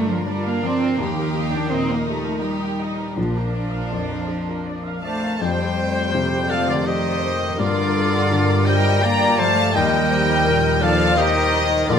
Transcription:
Already playing: grand piano G2 D3, harp G2 G3 F4 G4, violin section D4 A#4, viola section F4
0.10 cello section F3, viola section A#4
0.26 cello section G3, violin section D4, harp F4, viola section D5
0.45 cello section A#3, viola section F5
0.62 harp F3, cello section C4, viola section D5
0.82 viola section A#4
0.98 double bass section D#2, grand piano D#2, harp D#3, cello section A#3, viola section D#4 G4, violin section G4
1.17 viola section A#4
1.34 harp G4, viola section D#5
1.52 cello section D4, viola section G5
1.70 grand piano A#2, cello section C4, harp D#4, violin section D#4, viola section D#5
1.88 cello section A#3, viola section A#4
2.08 cello section A3, viola section G4
2.25 viola section A#4
2.42 cello section G3, harp G4, violin section G4, viola section D#5
2.63 viola section G5
2.79 harp D#4, violin section D#4, viola section D#5
2.98 viola section A#4
3.16 grand piano A#1, double bass section A#1, harp A#2, cello section F3, viola section D4 F4, violin section D4 A#4
3.35 viola section A#4
3.53 harp D4, viola section D5
3.71 viola section F5
3.90 grand piano F2, viola section D5
4.10 viola section A#4
4.29 viola section F4, harp F4
4.48 viola section A#4
4.66 harp D4, viola section D5
4.85 viola section F5
5.02 french horn section A3, cello section A3, flute C5, viola section D5, violin section F5 A5, oboe A5
5.24 viola section A#4
5.40 harp F2, double bass section F2, grand piano F2, french horn section G3, cello section G3, viola section A3 G4, flute C5, violin section C5 G5, oboe G5
5.77 harp F4
6.13 grand piano C3, harp A3, clarinet C5
6.50 french horn section F3, cello section F3, harp G4, flute A4, violin section D5 F5, oboe F5
6.68 cello section D3, french horn section D3, flute F4, violin section A#4 D5, oboe D5
6.85 french horn section D#3, cello section D#3, harp F4, flute G4, violin section C5 D#5, clarinet D5, oboe D#5
7.22 harp A3, clarinet C5
7.57 double bass section G2, harp G2, grand piano G2, french horn section D3, cello section D3, viola section G3 F4, flute F4, clarinet A#4, violin section A#4 D5, oboe D5
7.93 harp F4, clarinet A4
8.30 grand piano D3, harp G3, clarinet A#4
8.66 french horn section G3, cello section G3, harp G4, flute A#4, clarinet C5, violin section D#5 G5, oboe G5
9.02 french horn section A#3, cello section A#3, harp F4, clarinet D5, flute D5, violin section G5 A#5, oboe A#5
9.39 harp F3, french horn section A3, cello section A3, flute C5, violin section F5 A5, oboe A5
9.73 grand piano D#2, double bass section D#2, harp D#3, french horn section G3, cello section G3, viola section D#4, flute A#4, clarinet D#5, violin section D#5 G5, oboe G5
10.10 clarinet C5
10.45 grand piano A#2, harp D#4, clarinet A#4
10.80 cello section F3, french horn section F3, flute A4, clarinet D5, violin section D5 F5, oboe F5
11.16 french horn section D#3, cello section D#3, harp D#4, flute G4, violin section A#4 D#5, clarinet C5, oboe D#5
11.54 harp A#3
11.88 grand piano A#1, double bass section A#1, harp A#2, french horn section D3, cello section D3, viola section A#3 F4, flute F4, violin section A#4 D5, clarinet A#4, oboe D5

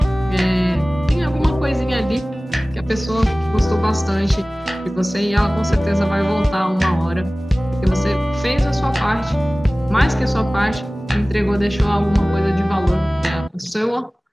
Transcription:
Already playing: clean electric guitar C3 B3, grand piano G3 D4 E4 B4
0.01 fingered electric bass B1, clean electric guitar D4, tenor saxophone G4, kick, closed hi-hat
0.36 clean electric guitar E3, finger snap, closed hi-hat
0.41 tenor saxophone E4
0.72 fingered electric bass D2, clean electric guitar B3, tenor saxophone D4
1.07 fingered electric bass B1, clean electric guitar E3, tenor saxophone C4, kick, closed hi-hat
1.40 grand piano C3 G3, clean electric guitar C3
1.44 fingered electric bass C2, tenor saxophone C4, grand piano D4, kick, closed hi-hat
1.49 grand piano D#4 G4
1.55 grand piano E4
1.79 clean electric guitar B3
2.15 clean electric guitar C4, muted fingered electric bass stroke, closed hi-hat
2.32 clean electric guitar D4
2.50 fingered electric bass C2, clean electric guitar E3, finger snap, closed hi-hat
2.86 clean electric guitar B3
3.22 fingered electric bass D#2, clean electric guitar E3, tenor saxophone G4, kick, closed hi-hat
3.54 clean electric guitar E3, grand piano G3 B3
3.59 fingered electric bass E2, grand piano D4 E4, kick, closed hi-hat
3.65 grand piano B4
3.94 clean electric guitar C4
4.11 clean electric guitar D4
4.30 fingered electric bass B1, tenor saxophone E4, clean electric guitar G4, kick, closed hi-hat
4.65 clean electric guitar B3, finger snap, closed hi-hat
5.00 fingered electric bass D2, clean electric guitar D4
5.37 fingered electric bass D#2, clean electric guitar B3, tenor saxophone E4, kick, closed hi-hat
5.69 clean electric guitar E3, grand piano G3
5.73 fingered electric bass E2, grand piano D4, tenor saxophone D4, kick, closed hi-hat
5.77 grand piano E4 B4
6.08 clean electric guitar D4
6.43 clean electric guitar G4, muted fingered electric bass stroke, kick, closed hi-hat
6.79 fingered electric bass E2, clean electric guitar B3, finger snap, closed hi-hat
7.15 clean electric guitar D4
7.51 fingered electric bass B1, clean electric guitar B3, kick, closed hi-hat
7.56 tenor saxophone C4
7.83 grand piano G3
7.87 fingered electric bass C2, clean electric guitar C3, grand piano D4 E4, kick, closed hi-hat
7.91 tenor saxophone D4, grand piano B4
8.22 clean electric guitar B3
8.57 fingered electric bass B1, clean electric guitar D4, kick, closed hi-hat
8.61 tenor saxophone G4
8.94 clean electric guitar E3, tenor saxophone E4, finger snap, closed hi-hat
9.30 fingered electric bass D2, clean electric guitar B3, tenor saxophone D4
9.65 fingered electric bass B1, clean electric guitar E3, tenor saxophone C4, kick, closed hi-hat
9.96 grand piano C3 G3
10.01 fingered electric bass C2, clean electric guitar C3, tenor saxophone C4, grand piano D4 E4, kick, closed hi-hat
10.07 grand piano A4
10.37 clean electric guitar B3
10.72 clean electric guitar D4, muted fingered electric bass stroke, closed hi-hat
11.09 fingered electric bass C2, clean electric guitar E3, finger snap, closed hi-hat
11.44 clean electric guitar B3
11.80 fingered electric bass D#2, clean electric guitar E3, tenor saxophone G4, kick, closed hi-hat
12.11 grand piano G3 B3
12.15 fingered electric bass E2, clean electric guitar E3, grand piano D4 E4, kick, closed hi-hat
12.22 grand piano A#4
12.28 grand piano B4
12.52 clean electric guitar D4
12.87 fingered electric bass D2, tenor saxophone E4, clean electric guitar G4, kick, closed hi-hat
13.22 clean electric guitar B3, finger snap, closed hi-hat

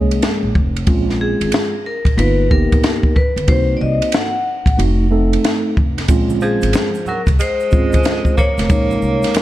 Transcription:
Already playing: upright bass C2, tine electric piano G#3 A#3 C#4 G#4, vibraphone C#5
0.11 ride
0.22 snare, hi-hat pedal, ride
0.43 upright bass A#1
0.55 upright bass F1, kick
0.76 ride
0.87 upright bass A#1, tine electric piano G#3 C4 C#4 F4, kick, ride
1.10 snare
1.21 vibraphone G#4
1.41 upright bass G#1, ride
1.52 snare, hi-hat pedal, ride
1.86 vibraphone A#4
2.05 upright bass A#1, kick, ride
2.17 upright bass G1, tine electric piano A#3 B3 D#4 F4, vibraphone B4, ride
2.50 tine electric piano A#3 B3 D#4 G4, vibraphone A#4, kick
2.72 upright bass A#1, kick, ride
2.84 snare, hi-hat pedal, ride
3.03 kick
3.16 vibraphone B4, kick
3.36 upright bass G1, ride
3.48 upright bass C2, tine electric piano A#3 C4 D#4 F#4, vibraphone C5, kick, ride
3.77 vibraphone D5
3.81 upright bass C2, vibraphone D#5
4.02 ride
4.12 vibraphone F#5, snare, hi-hat pedal, ride
4.66 upright bass A#1, kick, ride
4.77 upright bass F1, tine electric piano A3 C4 D#4 F#4, ride
5.11 tine electric piano A3 C4 D#4 A4
5.33 ride
5.44 snare, hi-hat pedal, ride
5.77 upright bass F1, kick
5.98 snare, ride
6.08 upright bass A#1, tine electric piano G#3 C4 C#4 F4, kick, ride, shaker
6.30 high conga, shaker
6.41 tenor saxophone F3, vibraphone G#4, shaker
6.62 upright bass G#1, ride, high conga, shaker
6.73 snare, hi-hat pedal, ride, low conga, shaker
6.95 shaker
7.06 tenor saxophone F#3, vibraphone A#4, low conga, shaker
7.27 upright bass C2, kick, ride, shaker
7.39 tenor saxophone G#3, vibraphone C5, ride, shaker
7.60 shaker
7.71 upright bass G#1, tine electric piano G#3 C4 C#4 F4, kick, shaker
7.92 kick, ride, high conga, shaker
8.04 snare, hi-hat pedal, ride, shaker
8.25 kick, shaker
8.37 tenor saxophone A#3, vibraphone C#5, kick, low conga, shaker
8.58 upright bass F1, snare, ride, high conga, shaker
8.69 upright bass A#1, tine electric piano G#3 A#3 C#4 D#4, kick, ride, shaker
8.91 high conga, shaker
9.02 upright bass C2, shaker
9.23 snare, ride, high conga, shaker
9.34 snare, hi-hat pedal, ride, low conga, shaker

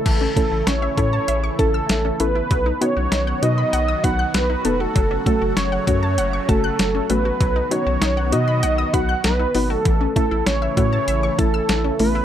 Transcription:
Already playing: analog synth lead A4
0.06 analog synth bass A1, analog synth pad C#3 E3 A3 E4, synth arpeggio sound E3, kick, closed hi-hat, crash
0.21 synth arpeggio sound C#4
0.36 synth arpeggio sound A3, synth pluck C#4 E4 A4, analog synth lead A4, kick, closed hi-hat
0.52 analog synth bass A1, synth arpeggio sound E4
0.67 analog synth bass A1, synth arpeggio sound C#4, analog synth lead C#5, snare, closed hi-hat
0.82 synth arpeggio sound E5
0.97 analog synth bass A2, synth pluck C#4 E4 A4, synth arpeggio sound E4, analog synth lead C#5, kick, closed hi-hat
1.13 synth arpeggio sound A5
1.28 analog synth bass A1, synth arpeggio sound E5, closed hi-hat
1.44 synth arpeggio sound C#6
1.59 analog synth bass A1, synth pluck C#4 E4 A4, analog synth lead A4, synth arpeggio sound A5, kick, closed hi-hat
1.74 synth arpeggio sound E6
1.89 analog synth bass A1, synth arpeggio sound E3, snare, closed hi-hat
2.05 synth arpeggio sound C#4
2.20 analog synth bass A1, synth arpeggio sound A3, synth pluck C#4 E4 A4, analog synth lead B4, closed hi-hat
2.35 synth arpeggio sound E4
2.51 analog synth bass B1, analog synth pad D#3 F#3 B3 F#4, synth arpeggio sound F#3, kick, closed hi-hat
2.66 synth arpeggio sound D#4
2.81 synth pluck B3 D#4 F#4, synth arpeggio sound B3, analog synth lead C#5, closed hi-hat
2.97 analog synth bass B1, synth arpeggio sound F#4
3.12 analog synth bass B1, synth arpeggio sound D#4, snare, closed hi-hat
3.27 synth arpeggio sound F#5
3.42 analog synth bass B2, synth pluck B3 D#4 F#4, synth arpeggio sound F#4, analog synth lead D#5, closed hi-hat
3.58 synth arpeggio sound B5
3.73 analog synth bass B1, synth arpeggio sound F#5, closed hi-hat
3.88 synth arpeggio sound D#6
4.04 analog synth bass B1, synth pluck B3 D#4 F#4, analog synth lead F#5, synth arpeggio sound B5, kick, closed hi-hat
4.19 synth arpeggio sound F#6
4.34 analog synth bass B1, synth arpeggio sound F#3, analog synth lead B4, snare, closed hi-hat
4.50 synth arpeggio sound D#4
4.65 analog synth bass E1, synth arpeggio sound B3, synth pluck B3 D#4 A4, closed hi-hat
4.80 synth arpeggio sound F#4, analog synth lead A4
4.96 analog synth bass F#1, analog synth pad C#3 A3, synth arpeggio sound F#3, kick, closed hi-hat
5.11 synth arpeggio sound C#4
5.26 synth arpeggio sound A3, synth pluck A3 C#4 F#4, analog synth lead A4, kick, closed hi-hat
5.41 analog synth bass F#1, synth arpeggio sound F#4
5.57 analog synth bass F#1, synth arpeggio sound C#4, analog synth lead C#5, snare, closed hi-hat
5.72 synth arpeggio sound F#5
5.87 analog synth bass F#2, synth pluck A3 C#4 F#4, synth arpeggio sound F#4, analog synth lead C#5, kick, closed hi-hat
6.03 synth arpeggio sound A5
6.18 analog synth bass F#1, synth arpeggio sound F#5, closed hi-hat
6.33 synth arpeggio sound C#6
6.49 analog synth bass F#1, synth pluck A3 C#4 F#4, analog synth lead A4, synth arpeggio sound A5, kick, closed hi-hat
6.64 synth arpeggio sound F#6
6.79 analog synth bass F#1, synth arpeggio sound F#3, snare, closed hi-hat
6.95 synth arpeggio sound C#4
7.10 analog synth bass A1, synth pluck A3 C#4 F#4, synth arpeggio sound A3, analog synth lead B4, closed hi-hat
7.25 synth arpeggio sound F#4
7.40 analog synth bass B1, analog synth pad D#3 B3 F#4, synth arpeggio sound F#3, kick, closed hi-hat
7.56 synth arpeggio sound D#4
7.71 synth pluck B3 D#4 F#4, synth arpeggio sound B3, analog synth lead C#5, closed hi-hat
7.86 analog synth bass B1, synth arpeggio sound F#4
8.02 analog synth bass B1, synth arpeggio sound D#4, snare, closed hi-hat
8.17 synth arpeggio sound F#5
8.32 analog synth bass B2, synth pluck B3 D#4 F#4, synth arpeggio sound F#4, analog synth lead D#5, closed hi-hat
8.48 synth arpeggio sound B5
8.63 analog synth bass B1, synth arpeggio sound F#5, closed hi-hat
8.78 synth arpeggio sound D#6
8.94 analog synth bass B1, synth pluck B3 D#4 F#4, analog synth lead F#5, synth arpeggio sound B5, kick, closed hi-hat
9.09 synth arpeggio sound F#6
9.24 analog synth bass B1, synth arpeggio sound F#3, analog synth lead B4, snare, closed hi-hat
9.39 synth arpeggio sound D#4
9.55 analog synth bass G#1, synth arpeggio sound B3, synth pluck B3 D#4 F#4, open hi-hat
9.70 synth arpeggio sound F#4, analog synth lead A4
9.85 analog synth bass A1, analog synth pad C#3 E3 A3 E4, synth arpeggio sound E3, kick, closed hi-hat
10.01 synth arpeggio sound C#4
10.16 synth arpeggio sound A3, synth pluck A3 C#4 E4, analog synth lead A4, kick, closed hi-hat
10.31 analog synth bass A1, synth arpeggio sound E4
10.46 analog synth bass A1, synth arpeggio sound C#4, analog synth lead C#5, snare, closed hi-hat
10.62 synth arpeggio sound E5
10.77 analog synth bass A2, synth pluck A3 C#4 F#4, synth arpeggio sound E4, analog synth lead C#5, kick, closed hi-hat
10.93 synth arpeggio sound A5
11.08 analog synth bass A1, synth arpeggio sound E5, closed hi-hat
11.23 synth arpeggio sound C#6
11.38 analog synth bass A1, synth pluck A3 C#4 E4, analog synth lead A4, synth arpeggio sound A5, kick, closed hi-hat
11.54 synth arpeggio sound E6
11.69 analog synth bass A1, synth arpeggio sound E3, snare, closed hi-hat
11.84 synth arpeggio sound C#4
11.99 analog synth bass A1, synth pluck A3 C#4 E4, synth arpeggio sound A3, analog synth lead B4, open hi-hat
12.15 synth arpeggio sound E4

